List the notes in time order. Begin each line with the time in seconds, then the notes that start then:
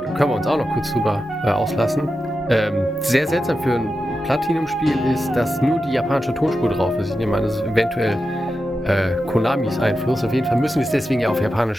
0.06 D#3 F#3 C#4 F#5
0.49 G#5
1.29 F#5
1.65 D#3 F#3 C#4 D#5
1.71 F4
2.07 F5
2.47 C#5
3.26 F2 C3 D#3 G#3 C4 F4 G#5
4.06 D#3 G#3 C4 F4
4.85 F2 C3 D#3 G#3 C4 F4
5.27 F5
6.05 D#3 G#3 C4 F4
6.45 C#3 F3 G#3 C4 F4 D#5
7.10 C#5
7.24 F3 G#3 F4
7.67 F5
8.05 C#3 F3 G#3 C4 F4 G#5
8.48 C5
8.88 C5
9.25 G#3 C4 F4
9.63 G#2 D#3 F#3
9.67 C4 F4 D#5
10.08 F5
10.87 D#5
11.25 G#2 D#3 F#3 C4 F4 C5